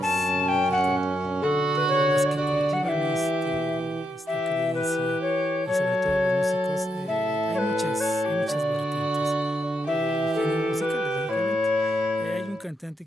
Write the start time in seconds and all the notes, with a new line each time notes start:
0.03 F#2 C#4 A5
0.48 G5
0.72 F#5
1.42 D3 F#4 A4
1.77 B4
1.89 C#5
2.26 D5
2.37 F#4 D5
2.73 F#5
2.84 E3 G4 F#5
2.89 E5
4.27 E3 G4 E5
4.75 G4 B4
5.22 C#5
5.67 F#3 A4 C#5
7.08 A2 A4 E5
7.54 C#5
7.58 B4
8.01 A4 C#5
8.25 G4
8.47 D3 F#4 D5
9.87 E3 G4 E5
10.35 A4
10.81 G4 B4
11.28 A2 E4 C#5